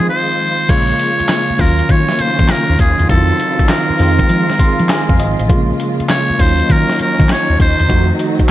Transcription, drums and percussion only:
0.69 kick, closed hi-hat, crash
0.99 closed hi-hat, tambourine
1.20 closed hi-hat
1.28 snare, clap, closed hi-hat, tambourine
1.59 kick, open hi-hat, tambourine
1.79 closed hi-hat
1.89 kick, closed hi-hat, tambourine
2.09 snare
2.19 closed hi-hat, tambourine
2.39 kick, closed hi-hat
2.48 snare, clap, closed hi-hat, tambourine
2.79 kick, closed hi-hat, tambourine
2.99 closed hi-hat
3.09 kick, closed hi-hat
3.40 closed hi-hat, tambourine
3.59 kick, closed hi-hat
3.69 snare, clap, closed hi-hat, tambourine
3.99 open hi-hat, tambourine
4.19 kick, closed hi-hat
4.29 closed hi-hat, tambourine
4.50 snare
4.59 kick, closed hi-hat, tambourine
4.79 closed hi-hat
4.89 snare, clap, closed hi-hat, tambourine
5.09 kick
5.20 closed hi-hat, tambourine
5.39 closed hi-hat
5.49 kick, closed hi-hat
5.80 closed hi-hat, tambourine
6.00 closed hi-hat
6.09 snare, clap, closed hi-hat, tambourine
6.39 kick, open hi-hat, tambourine
6.59 closed hi-hat
6.69 kick, closed hi-hat, tambourine
6.89 snare
6.99 closed hi-hat, tambourine
7.19 kick, closed hi-hat
7.29 snare, clap, closed hi-hat, tambourine
7.60 kick, closed hi-hat, tambourine
7.79 closed hi-hat
7.90 kick, closed hi-hat
8.19 closed hi-hat, tambourine
8.39 kick, closed hi-hat

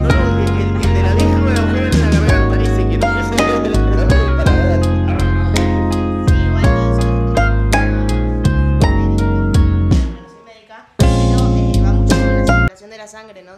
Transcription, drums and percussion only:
0.10 kick, closed hi-hat
0.47 closed hi-hat
0.83 closed hi-hat
1.20 closed hi-hat
1.56 closed hi-hat
1.92 snare, closed hi-hat
2.12 snare
2.28 kick, closed hi-hat
2.66 closed hi-hat
3.02 closed hi-hat
3.38 finger snap, closed hi-hat
3.74 closed hi-hat
4.10 kick, closed hi-hat
4.46 kick, closed hi-hat
4.83 closed hi-hat
5.20 closed hi-hat
5.56 finger snap, closed hi-hat
5.92 closed hi-hat
6.28 kick, closed hi-hat
6.64 kick, closed hi-hat
7.01 closed hi-hat
7.37 closed hi-hat
7.72 finger snap, closed hi-hat
8.09 closed hi-hat
8.45 kick, closed hi-hat
8.81 kick, closed hi-hat
9.18 closed hi-hat
9.54 kick, closed hi-hat
9.91 kick, snare
11.00 kick, closed hi-hat, crash
11.38 closed hi-hat
11.74 closed hi-hat
12.10 snare, closed hi-hat
12.47 closed hi-hat

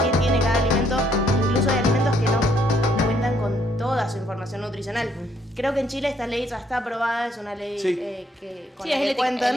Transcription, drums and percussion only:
0.13 pandeiro
0.28 pandeiro
0.41 pandeiro
0.55 pandeiro
0.70 pandeiro
0.85 pandeiro
0.98 pandeiro
1.12 pandeiro
1.27 pandeiro
1.42 pandeiro
1.56 pandeiro
1.69 pandeiro
1.84 pandeiro
2.00 pandeiro
2.13 pandeiro
2.27 pandeiro
2.42 pandeiro
2.57 pandeiro
2.70 pandeiro
2.83 pandeiro
2.99 pandeiro

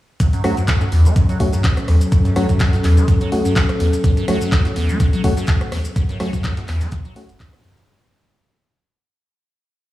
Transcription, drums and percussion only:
0.20 kick, closed hi-hat, maracas
0.33 closed hi-hat, maracas
0.44 cross-stick, closed hi-hat, open hi-hat
0.57 closed hi-hat, maracas
0.68 kick, snare, clap, closed hi-hat, maracas
0.81 closed hi-hat, maracas
0.92 closed hi-hat, open hi-hat
1.05 closed hi-hat, maracas
1.16 kick, closed hi-hat, maracas
1.29 closed hi-hat, maracas
1.40 kick, closed hi-hat, open hi-hat
1.53 snare, closed hi-hat, maracas
1.64 kick, snare, clap, closed hi-hat, maracas
1.77 cross-stick, closed hi-hat, maracas
1.88 cross-stick, snare, open hi-hat
2.01 closed hi-hat, maracas
2.12 kick, closed hi-hat, maracas
2.25 snare, closed hi-hat, maracas
2.36 cross-stick, closed hi-hat, open hi-hat
2.49 kick, closed hi-hat, maracas
2.60 kick, snare, clap, closed hi-hat, maracas
2.73 closed hi-hat, maracas
2.84 clap, closed hi-hat, open hi-hat
2.97 closed hi-hat, maracas
3.08 kick, closed hi-hat, maracas
3.21 closed hi-hat, maracas
3.32 closed hi-hat, open hi-hat
3.45 closed hi-hat, maracas
3.56 kick, snare, clap, closed hi-hat, maracas
3.69 cross-stick, closed hi-hat, maracas
3.80 closed hi-hat, open hi-hat
3.93 snare, closed hi-hat, maracas
4.04 kick, closed hi-hat, maracas
4.17 closed hi-hat, maracas
4.28 cross-stick, closed hi-hat, open hi-hat
4.41 closed hi-hat, maracas
4.52 kick, snare, clap, closed hi-hat, maracas
4.65 closed hi-hat, maracas
4.76 closed hi-hat, open hi-hat
4.89 closed hi-hat, maracas
5.00 kick, closed hi-hat, maracas
5.13 closed hi-hat, maracas
5.24 kick, closed hi-hat, open hi-hat
5.37 snare, closed hi-hat, maracas
5.47 kick, snare, clap, closed hi-hat, maracas
5.60 cross-stick, closed hi-hat, maracas
5.72 cross-stick, snare, open hi-hat
5.85 closed hi-hat, maracas
5.96 kick, closed hi-hat, maracas
6.09 snare, closed hi-hat, maracas
6.20 cross-stick, snare, closed hi-hat, open hi-hat
6.33 kick, closed hi-hat, maracas
6.44 kick, snare, clap, closed hi-hat, open hi-hat, maracas
6.57 snare, closed hi-hat, maracas
6.68 clap, open hi-hat
6.81 snare, closed hi-hat, open hi-hat, maracas
6.92 kick, snare, closed hi-hat, maracas
7.05 closed hi-hat, maracas
7.16 snare, open hi-hat
7.29 closed hi-hat, maracas
7.40 kick, snare, clap, closed hi-hat, maracas
7.53 cross-stick, closed hi-hat, maracas
7.64 closed hi-hat, open hi-hat
7.77 snare, closed hi-hat, maracas

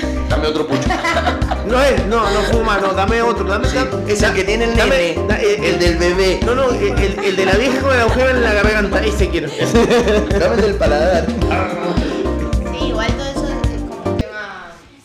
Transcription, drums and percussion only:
0.02 open hi-hat
0.16 closed hi-hat
0.30 kick, closed hi-hat
0.44 closed hi-hat
0.58 closed hi-hat
0.71 closed hi-hat
0.86 kick, snare
1.00 closed hi-hat
1.14 closed hi-hat
1.27 closed hi-hat
1.42 kick, closed hi-hat
1.56 closed hi-hat
1.69 closed hi-hat
1.84 closed hi-hat
1.97 kick, snare
2.11 closed hi-hat
2.25 open hi-hat
2.39 closed hi-hat
2.53 kick, closed hi-hat
2.67 closed hi-hat
2.80 closed hi-hat
2.94 closed hi-hat
3.08 kick, snare
3.22 closed hi-hat
3.36 closed hi-hat
3.50 closed hi-hat
3.64 kick, closed hi-hat
3.78 closed hi-hat
3.92 closed hi-hat
4.06 closed hi-hat
4.20 kick, snare
4.34 closed hi-hat
4.47 open hi-hat
4.61 closed hi-hat
4.75 kick, closed hi-hat
4.89 closed hi-hat
5.03 closed hi-hat
5.16 closed hi-hat
5.30 kick, snare
5.44 closed hi-hat
5.58 closed hi-hat
5.72 closed hi-hat
5.86 kick, closed hi-hat
6.00 closed hi-hat
6.13 closed hi-hat
6.28 closed hi-hat
6.42 kick, snare
6.56 closed hi-hat
6.69 open hi-hat
6.83 closed hi-hat
6.97 kick, closed hi-hat
7.11 closed hi-hat
7.25 closed hi-hat
7.39 closed hi-hat
7.53 kick, snare
7.67 closed hi-hat
7.81 closed hi-hat
7.94 closed hi-hat
8.08 kick, closed hi-hat
8.22 closed hi-hat
8.36 closed hi-hat
8.50 closed hi-hat
8.64 kick, snare
8.78 closed hi-hat
8.91 open hi-hat
9.06 closed hi-hat
9.19 kick, closed hi-hat
9.33 closed hi-hat
9.47 closed hi-hat
9.61 closed hi-hat
9.75 kick, snare
9.89 closed hi-hat
10.03 closed hi-hat
10.16 closed hi-hat
10.30 kick, closed hi-hat
10.44 closed hi-hat
10.58 closed hi-hat
10.72 closed hi-hat
10.86 kick, snare
11.00 snare
11.14 snare
11.28 snare
11.42 kick, crash
11.55 closed hi-hat
11.69 closed hi-hat
11.83 closed hi-hat
11.97 kick, snare
12.11 closed hi-hat
12.25 closed hi-hat
12.39 closed hi-hat
12.53 kick, closed hi-hat
12.67 closed hi-hat
12.80 closed hi-hat
12.95 closed hi-hat
13.09 kick, snare
13.22 closed hi-hat
13.36 open hi-hat
13.50 closed hi-hat
13.64 kick, closed hi-hat
13.78 closed hi-hat
13.92 closed hi-hat
14.05 closed hi-hat

